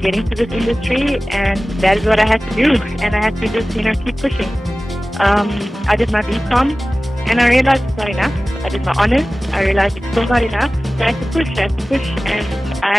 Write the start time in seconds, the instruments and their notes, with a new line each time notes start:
Already playing: ambient pad F3 C4 G4
0.02 analog synth lead F3, shaker
0.13 detuned saw bass F1, analog synth lead F3, closed hi-hat, shaker
0.26 kick, shaker
0.36 closed hi-hat, shaker
0.50 detuned saw bass F1, string section F4 G4 C5, shaker
0.60 analog synth lead A#3, snare, closed hi-hat, shaker
0.73 detuned saw bass C2, analog synth lead C4, kick, shaker
0.84 analog synth lead E3, string section F4 G4 C5, kick, closed hi-hat, shaker
0.97 detuned saw bass F1, closed hi-hat, shaker
1.07 analog synth lead F4, closed hi-hat, shaker
1.21 analog synth lead F3, closed hi-hat, shaker
1.31 detuned saw bass F1, closed hi-hat, shaker
1.45 kick, shaker
1.55 analog synth lead A#3, snare, closed hi-hat, shaker
1.69 detuned saw bass F1, snare, shaker
1.79 snare, closed hi-hat, shaker
1.86 snare, closed hi-hat
1.91 analog synth lead F3, snare, closed hi-hat, shaker
1.98 snare, closed hi-hat
2.03 detuned saw bass F1, analog synth lead F3, kick, closed hi-hat, shaker
2.16 snare, shaker
2.27 kick, closed hi-hat, shaker
2.40 detuned saw bass F1, string section F4 G4 C5, shaker
2.51 analog synth lead A#3, snare, closed hi-hat, shaker
2.64 detuned saw bass C2, analog synth lead C4, shaker
2.74 analog synth lead E3, string section F4 G4 C5, kick, closed hi-hat, shaker
2.88 detuned saw bass F1, shaker
2.98 analog synth lead F4, closed hi-hat, shaker
3.12 analog synth lead F3, kick, shaker
3.22 detuned saw bass F1, closed hi-hat, shaker
3.35 string section F4 G4 C5, shaker
3.46 analog synth lead A#3, snare, closed hi-hat, shaker
3.59 detuned saw bass F1, snare, shaker
3.70 snare, closed hi-hat, shaker
3.83 analog synth lead F3, shaker
3.94 detuned saw bass F1, analog synth lead F3, kick, closed hi-hat, shaker
4.07 shaker
4.18 closed hi-hat, shaker
4.31 detuned saw bass F1, string section F4 G4 C5, kick, shaker
4.41 analog synth lead A#3, snare, closed hi-hat, shaker
4.54 detuned saw bass C2, analog synth lead C4, kick, shaker
4.65 analog synth lead E3, string section F4 G4 C5, kick, closed hi-hat, shaker
4.79 detuned saw bass F1, closed hi-hat, shaker
4.89 analog synth lead F4, closed hi-hat, shaker
5.02 analog synth lead F3, closed hi-hat, shaker
5.13 detuned saw bass F2, closed hi-hat, shaker
5.26 kick, shaker
5.36 analog synth lead A#3, snare, closed hi-hat, shaker
5.50 detuned saw bass C2, snare, shaker
5.60 snare, closed hi-hat, shaker
5.73 analog synth lead G3, snare, shaker
5.84 detuned saw bass C2, ambient pad C3 A#3 E4, analog synth lead C3, kick, closed hi-hat, shaker
5.98 snare, shaker
6.08 kick, closed hi-hat, shaker
6.22 detuned saw bass C2, string section E4 A#4 C5, shaker
6.32 analog synth lead E3, snare, closed hi-hat, shaker
6.45 detuned saw bass G1, analog synth lead G3, shaker
6.55 analog synth lead A#3, string section E4 A#4 C5, kick, closed hi-hat, shaker
6.69 detuned saw bass C2, shaker
6.79 analog synth lead C4, closed hi-hat, shaker
6.92 analog synth lead C3, kick, shaker
7.03 detuned saw bass C2, closed hi-hat, shaker
7.17 string section E4 A#4 C5, shaker
7.27 analog synth lead E3, snare, closed hi-hat, shaker
7.41 detuned saw bass C2, snare, shaker
7.51 closed hi-hat, shaker
7.64 analog synth lead C3, shaker
7.75 detuned saw bass C2, analog synth lead C3, closed hi-hat, shaker
7.89 kick, shaker
7.99 closed hi-hat, shaker
8.12 detuned saw bass C2, string section E4 A#4 C5, shaker
8.22 analog synth lead E3, snare, closed hi-hat, shaker
8.35 detuned saw bass G1, analog synth lead G3, kick, shaker
8.46 analog synth lead A#3, string section E4 A#4 C5, kick, closed hi-hat, shaker
8.59 detuned saw bass C2, closed hi-hat, shaker
8.70 analog synth lead C4, closed hi-hat, shaker
8.84 analog synth lead C3, closed hi-hat, shaker
8.94 detuned saw bass C2, closed hi-hat, shaker
9.07 kick, shaker
9.18 analog synth lead E3, snare, closed hi-hat, shaker
9.31 detuned saw bass C2, snare, shaker
9.42 snare, closed hi-hat, shaker
9.48 snare, closed hi-hat
9.55 analog synth lead C3, snare, closed hi-hat, shaker
9.60 snare, closed hi-hat
9.65 detuned saw bass C2, analog synth lead C3, kick, closed hi-hat, shaker
9.79 snare, shaker
9.89 kick, closed hi-hat, shaker
10.02 detuned saw bass C2, string section E4 A#4 C5, shaker
10.13 analog synth lead E3, snare, closed hi-hat, shaker
10.26 detuned saw bass G1, analog synth lead G3, shaker
10.36 analog synth lead A#3, string section E4 A#4 C5, kick, closed hi-hat, shaker
10.50 detuned saw bass C2, shaker
10.61 analog synth lead C4, closed hi-hat, shaker
10.74 analog synth lead C3, kick, shaker
10.84 detuned saw bass C2, snare, closed hi-hat, shaker
10.98 string section E4 A#4 C5, shaker
11.08 analog synth lead E3, snare, closed hi-hat, shaker
11.21 detuned saw bass C2, snare, shaker
11.32 closed hi-hat, shaker
11.45 analog synth lead C3, shaker
11.55 detuned saw bass C2, analog synth lead C3, closed hi-hat, shaker
11.69 kick, shaker
11.79 snare, closed hi-hat, shaker
11.93 detuned saw bass C2, string section E4 A#4 C5, snare, shaker
12.03 analog synth lead E3, closed hi-hat, shaker
12.16 detuned saw bass G1, analog synth lead G3, snare, closed hi-hat, shaker
12.27 analog synth lead A#3, string section E4 A#4 C5, snare, closed hi-hat, shaker
12.40 detuned saw bass C2, snare, closed hi-hat, shaker
12.51 analog synth lead C4, snare, closed hi-hat, swell, shaker
12.64 analog synth lead C3, snare, shaker
12.75 detuned saw bass G1, string section E4 A#4 C5, closed hi-hat, shaker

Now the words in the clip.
get into this industry, and that is what I had to do. And I had to just, you know, keep pushing. Um, I did my BCom, and I realized it's not enough. I did my honors. I realized it's still not enough. So I had to push. I had to push, and I